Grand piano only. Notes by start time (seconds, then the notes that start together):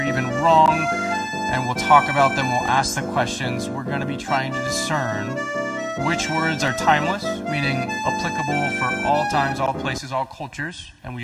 0.06 G2 A3 B3 D4 F4
0.49 G2 A3 B3 D4 F4
0.91 G2 A3 B3 D4 F4
1.33 G2 A3 B3 D4 F4
1.75 G2 A3 B3 D4 F4
2.18 G2 A3 B3 D4 F4
2.60 G2 A3 B3 D4 F4
3.01 G2 A3 B3 D4 F4
3.43 G2 A3 B3 D4 F4
3.85 G2 A3 B3 D4 F4
4.27 C3 G3 A#3 D4 E4
4.69 C3 G3 A#3 D4 E4
5.11 C3 G3 A#3 D4 E4
5.54 C3 G3 A#3 D4 E4
5.96 G2 A3 B3 D4 F4
6.37 G2 A3 B3 D4 G4
6.79 G2 A3 B3 D4 F4
7.21 G2 A3 B3 D4 F4
7.63 G2 A3 B3 D4 F4
8.05 G2 A3 B3 D4 F4
8.48 G2 A3 B3 D4 F4
8.90 G2 A3 B3 D4 F4
9.31 E2 G#3 C4 D4 G4
9.74 E2 G#3 C4 D4 G4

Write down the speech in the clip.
even wrong, and we'll talk about them. We'll ask the questions. We're going to be trying to discern which words are timeless, meaning applicable for all times, all places, all cultures, and we